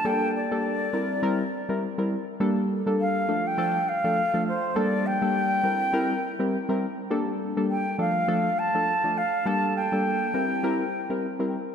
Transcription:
X:1
M:4/4
L:1/16
Q:"Swing 16ths" 1/4=102
K:Gdor
V:1 name="Flute"
g2 d12 z2 | z4 f3 g3 f4 c2 | d2 g12 z2 | z4 g2 f4 a4 f2 |
a2 g12 z2 |]
V:2 name="Synth keys"
[G,B,DA]3 [G,B,DA]3 [G,CEB]2 [G,CEB] z2 [G,CEB] z [G,CEB] z2 | [G,B,DA]3 [G,B,DA]3 [F,A,DA]2 [F,A,DA] z2 [F,A,DA] z [F,A,DA] z2 | [G,B,DA]3 [G,B,DA]3 [G,CEB]2 [G,CEB] z2 [G,CEB] z [G,CEB] z2 | [G,B,DA]3 [G,B,DA]3 [F,A,DA]2 [F,A,DA] z2 [F,A,DA] z [F,A,DA] z2 |
[G,B,DA]3 [G,B,DA]3 [G,CEB]2 [G,CEB] z2 [G,CEB] z [G,CEB] z2 |]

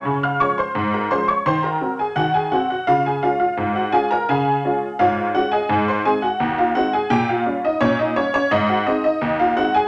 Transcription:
X:1
M:2/4
L:1/16
Q:1/4=85
K:Db
V:1 name="Honky-tonk piano"
[dad'] [ff'] [dd'] [cc']2 [Bb] [cc'] [dd'] | [cc'] [Bb]2 [Aa] [Gg] [Aa] [Gg] [Gg] | [Ff] [Aa] [Ff] [Ff]2 [Gg] [Aa] [Bb] | [Afa]4 [Fdf]2 [Gg] [Aea]- |
[Aea] [cc'] [Aa] [Gg]2 [Ff] [Gg] [Aa] | [=G=g] [Ff]2 [Ee] [Dd] [Ee] [Dd] [Dd] | [Ee] [Gg] [Ee] [Ee]2 [Ff] [Gg] [Aa] |]
V:2 name="Honky-tonk piano" clef=bass
D,2 [F,A,D]2 A,,2 [F,A,D]2 | E,2 [G,CG]2 E,2 [G,C]2 | D,2 [A,D]2 A,,2 [A,DF]2 | D,2 [A,DF]2 A,,2 [A,DF]2 |
A,,2 [A,CE]2 E,,2 [A,CE]2 | B,,2 [=G,D]2 B,,2 G,2 | A,,2 [A,C]2 E,,2 [A,CE]2 |]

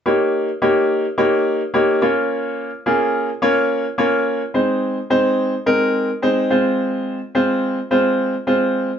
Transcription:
X:1
M:4/4
L:1/16
Q:1/4=107
K:Ebmix
V:1 name="Grand piano"
[B,EGd]3 z [B,EGd]3 z [B,EGd]3 z [B,EGd]2 [B,DFd]2- | [B,DFd]2 z2 [B,DFA]3 z [B,DFd]3 z [B,DFd]3 z | [A,CEc]3 z [A,CEc]3 z [A,CEB]3 z [A,CEc]2 [A,CFc]2- | [A,CFc]2 z2 [A,CFc]3 z [A,CFc]3 z [A,CFc]3 z |]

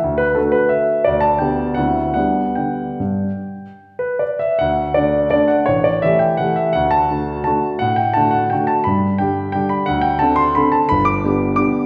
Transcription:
X:1
M:3/4
L:1/8
Q:1/4=170
K:G
V:1 name="Grand piano"
z B A B e2 | d a g2 f2 | f2 g4- | g3 B d e |
[K:D] f2 d2 d f | c d e g f e | f a3 a2 | f g a f g a |
b2 g2 g b | f g a =c' b a | b d'3 d'2 |]
V:2 name="Grand piano"
D,,2 [D,A,F]4 | D,,2 [D,B,G]2 [D,,D,CE]2 | [G,B,D]2 D,2 G,,2 | z6 |
[K:D] D,,2 [D,A,D]2 [D,A,D]2 | A,,,2 [E,A,G]2 [E,A,G]2 | D,,2 [D,A,F]2 [D,A,F]2 | A,,2 [D,A,F]2 [D,A,F]2 |
G,,2 [D,G,G]2 [D,G,G]2 | D,,2 [D,=CA]2 [D,CA]2 | G,,,2 [D,B,G]2 [D,B,G]2 |]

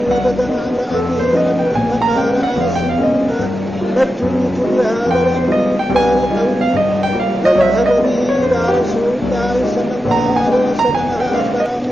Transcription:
X:1
M:4/4
L:1/8
Q:"Swing" 1/4=144
K:Fm
V:1 name="Grand piano"
_g z3 =A c e =g | a b g _g (3f =g f e B- | B2 z6 | g c e g [ga]3 f |
e g f e =e _e =d _d | c G z6 | b a g b a g f e |]
V:2 name="Grand piano"
C,,2 [B,CE] z F,,2 [F,=A,DE] z | B,,,2 [A,B,CD] z [F,,,F,,]2 [A,B,CD] z | G,,2 [G,B,F] z _G,,2 [A,B,E_F_G] z | [F,,F,]2 [G,A,EF] z [C,,C,]2 [G,A,EF] z |
G,,2 [G,B,F] z C,,2 [^G,B,C=E] z | F,,2 [A,B,EFG] z C,,2 [A,B,EFG] z | [B,,,=D,]2 [A,B,C=D] z F,,,2 [A,B,CD] z |]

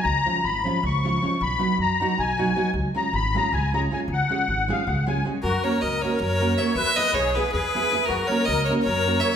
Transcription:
X:1
M:7/8
L:1/8
Q:1/4=157
K:Dbmix
V:1 name="Accordion"
b2 c'2 d'3 | c'2 b2 a3 | z b c' b a b a | g3 f g a z |
[K:F#mix] F A A A A2 c | B B G G G3 | F A A A A2 c |]
V:2 name="Fiddle"
z6 z | z6 z | z6 z | z6 z |
[K:F#mix] A c d c c2 e | e d c B B3 | A c d c c2 e |]
V:3 name="Nylon-string guitar"
z [F,A,DF] z [F,A,DF] z [F,A,DF] [F,A,DF] | z [G,CEG] z [G,CEG] z [G,CEG] [G,CEG] | z [A,DFA] z [A,DFA] z [A,DFA] [A,DFA] | z [A,DFA] z [A,DFA] z [A,DFA] [A,DFA] |
[K:F#mix] z [A,CFA] z [A,CFA] z [A,CFA] [A,CFA] | z [B,EGB] z [B,EGB] z [B,EGB] [B,EGB] | z [A,CFA] z [A,CFA] z [A,CFA] [A,CFA] |]
V:4 name="Upright bass" clef=bass
D,, z A,,,2 D,,3 | C,, z G,,2 C,,3 | D,, z A,,,2 D,,3 | D,, z A,,,2 D,,3 |
[K:F#mix] F,, z C,,2 F,,3 | E,, z B,,,2 E,,3 | F,, z C,,2 F,,3 |]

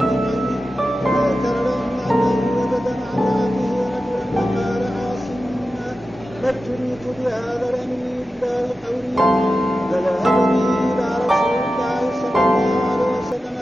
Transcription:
X:1
M:4/4
L:1/16
Q:1/4=56
K:F
V:1 name="Grand piano"
[ee']3 [dd'] [cc']4 [Bb]4 [Aa]4 | [Gg]12- [Gg]2 z2 | [cfac']4 [eac'e']4 [dgbd']4 [cfac']4 |]
V:2 name="Grand piano"
[C,,G,B,DA]4 [C,,G,B,DA]4 [C,,G,B,DA]4 [C,,G,B,D]4 | [B,,,G,B,_DF]16 | [F,,G,A,EG]4 [F,,G,A,EG]8 [F,,G,A,EG]4 |]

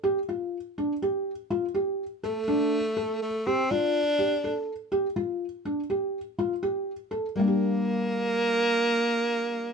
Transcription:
X:1
M:5/4
L:1/8
Q:1/4=123
K:Gm
V:1 name="Felt piano"
G F2 D G2 F G2 A | D2 A2 G F2 G A2 | G F2 D G2 F G2 A | [G,B,DG]8- [G,B,DG]2 |]
V:2 name="Tenor saxophone"
z8 z A,- | A,3 A, C D4 z | z8 z2 | B,8- B,2 |]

